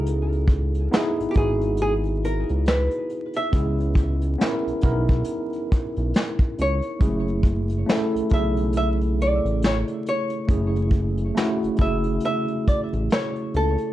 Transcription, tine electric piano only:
X:1
M:4/4
L:1/16
Q:"Swing 16ths" 1/4=69
K:F#m
V:1 name="Tine electric piano"
[B,^DEG]2 z2 [B,DEG]2 [B,DEF]6 z4 | [B,CEG]3 z [B,CE^A]2 [B,^DEA]6 z4 | [G,A,CEG]3 z [A,CEA]2 [C,A,EG]6 z4 | [A,CEG]3 z [A,CEF]2 [C,A,EG]6 z4 |]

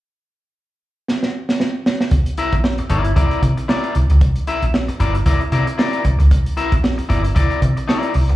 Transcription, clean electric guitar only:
X:1
M:4/4
L:1/16
Q:"Swing 16ths" 1/4=115
K:Cmix
V:1 name="Clean electric guitar"
z16 | z2 [EBe] z3 [EBd]2 [EBd]2 z2 [EBd]2 z2 | z2 [EBe] z3 [EBd] z [EBd] z [EBd]2 [EBd]2 z2 | z2 [EBe] z3 [EBd] z [EBd]2 z2 [EBd]2 z2 |]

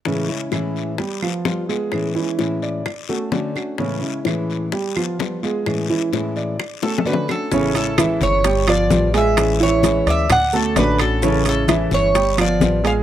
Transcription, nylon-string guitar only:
X:1
M:4/4
L:1/8
Q:1/4=129
K:A
V:1 name="Nylon-string guitar"
[A,,E,G,CE] [G,CE] [A,,E,G,CE]2 z [B,=F] [=G,B,F] [B,F] | [A,,E,G,CE] [G,CE] [A,,E,G,CE]2 z [A,CF] [D,A,CF] [A,CF] | [A,,E,G,CE] [G,CE] [A,,E,G,CE]2 z [B,=F] [=G,B,F] [B,F] | [A,,E,G,CE] [G,CE] [A,,E,G,CE]2 z [A,CF] [D,A,CF] [A,CF] |
[E,G,CE] [G,CE] [E,G,CE]2 z [B,=F] [=G,B,F] [B,F] | [E,G,CE] [G,CE] [E,G,CE]2 z [A,CF] [D,A,CF] [A,CF] | [E,G,CE] [G,CE] [E,G,CE]2 z [B,=F] [=G,B,F] [B,F] |]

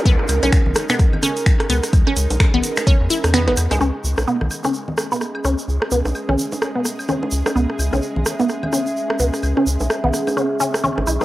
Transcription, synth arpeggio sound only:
X:1
M:4/4
L:1/16
Q:"Swing 16ths" 1/4=128
K:C#dor
V:1 name="Synth arpeggio sound"
B, z2 C z3 B, z2 C z3 B, z | z C z3 B, z2 C z E z B, B, z G, | C z3 B, z2 C z3 B, z2 C z | z2 B, z2 C z3 B, z2 C z3 |
B, z2 C z3 B, z2 C z3 B, z | z C z3 B, z2 C z C z C z E D |]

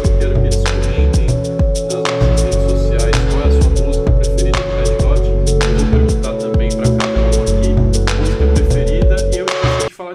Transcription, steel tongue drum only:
X:1
M:4/4
L:1/16
Q:"Swing 16ths" 1/4=97
K:F#m
V:1 name="Steel tongue drum"
z F z A B2 A2 c2 c z F c z A | z F z A z2 A2 c2 c z F c z A | z F z A B2 A2 c2 c z F c z A | z F z A B2 A2 c2 c z F c z A |]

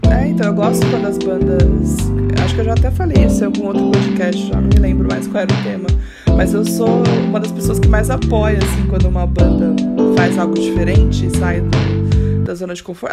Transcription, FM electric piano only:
X:1
M:4/4
L:1/16
Q:1/4=77
K:Gmix
V:1 name="FM electric piano"
[F,A,B,E]3 [F,A,B,G] z12 | [G,A,CD]3 [G,A,CG] z12 | [F,A,CE]3 [F,A,CG] z12 | [G,B,DE]3 [G,B,DA] z12 |]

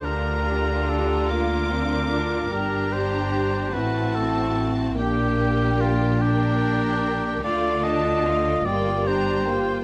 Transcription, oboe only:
X:1
M:6/8
L:1/8
Q:3/8=49
K:Gm
V:1 name="Oboe"
B2 A B3 | B c2 _c A z | G2 F G3 | d e2 d c2 |]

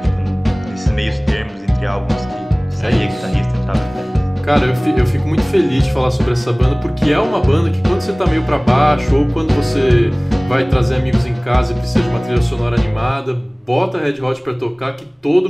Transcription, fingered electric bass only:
X:1
M:4/4
L:1/8
Q:1/4=146
K:B
V:1 name="Fingered electric bass" clef=bass
F,,,4 C,,4 | B,,,4 F,,,4 | B,,,4 F,,,4 | F,,,4 C,,4 |
B,,,4 F,,4 | B,,,2 B,,,2 A,,,2 G,,,2 | F,,,4 C,,4 | B,,,4 A,,,2 G,,,2 |]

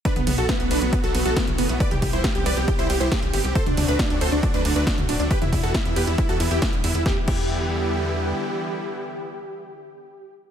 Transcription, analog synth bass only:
X:1
M:4/4
L:1/16
Q:1/4=137
K:Em
V:1 name="Analog synth bass" clef=bass
z B,,, B,,, B,,, z B,,, B,,, B,,, z B,,, B,,, B,,, z B,,, F,,, B,,, | z C,, C,, C,, z C,, C,, C,, z C,, C,, C,, z C,, G,,, C,, | z D,, D,, D,, z D,, D,, D,, z D,, D,, D,, z D,, D,,, D,, | z E,, E,, E,, z E,, E,, E,, z E,, E,, E,, z E,,, E,, E,, |
E,, z E,,8- E,,2 z4 | z16 |]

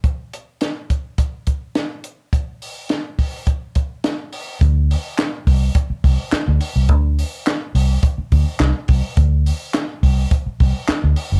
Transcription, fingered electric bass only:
X:1
M:4/4
L:1/16
Q:1/4=105
K:Dmix
V:1 name="Fingered electric bass" clef=bass
z16 | z16 | D,,3 z3 C,,2 z2 C,, z2 D,, z C,, | D,,3 z3 C,,2 z2 D,, z C,, z C,, z |
D,,3 z3 C,,2 z2 C,, z2 D,, z F,,, |]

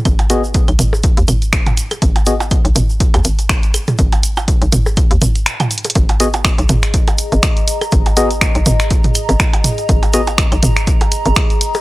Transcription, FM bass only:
X:1
M:4/4
L:1/16
Q:"Swing 16ths" 1/4=122
K:G#m
V:1 name="FM bass" clef=bass
G,,,4 z B,,, G,,,2 z D,, G,,,4 z2 | G,,,4 z B,,, G,,,2 z D,, G,,,4 z2 | G,,,4 z B,,, G,,,2 z D,, G,,,2 z4 | G,,,4 z B,,, G,,,2 z3 G,,, z4 |
G,,,4 z B,,, G,,,2 z3 G,,, z4 | G,,,4 z B,,, G,,,2 z3 G,,, z4 |]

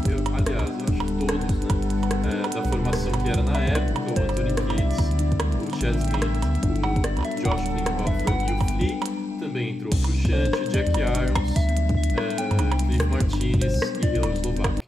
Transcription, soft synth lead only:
X:1
M:4/4
L:1/8
Q:"Swing 16ths" 1/4=146
K:G
V:1 name="Soft synth lead"
z8 | z8 | z e d2 c3 e- | e z6 z |
z f d e f3 e | f g4 z3 | z2 c2 d4 | e2 e2 g2 z2 |
z2 c2 d4 |]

